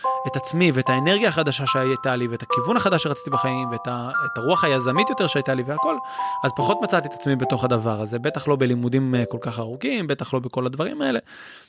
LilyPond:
\new Staff \with { instrumentName = "Celesta" } { \time 3/4 \key c \major \tempo 4 = 73 << { <g'' c'''>4 <g'' c'''>4 <c''' e'''>4 | <b'' d'''>4 <b'' d'''>4 <d''' f'''>8 <b'' d'''>8 | <g'' c'''>4 <g'' c'''>8 <g'' b''>8 <f'' a''>4 | <e'' g''>2~ <e'' g''>8 r8 | } \\ { c''4 e''2 | b'4 <f'' g''>2 | c''4 e''4 <f' a' d''>4 | g'4 <c'' e''>4 <g' b' d''>4 | } >> }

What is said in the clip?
את עצמי ואת האנרגיה החדשה שהייתה לי ואת הכיוון החדש שרציתי בחיים ואת ה, הרוח היזמית יותר שהייתה לי והכל אז פחות מצאתי את עצמי בתוך הדבר הזה. בטח לא בלימודים אה, כל כך ארוכים בטח לא בכל הדברים האלה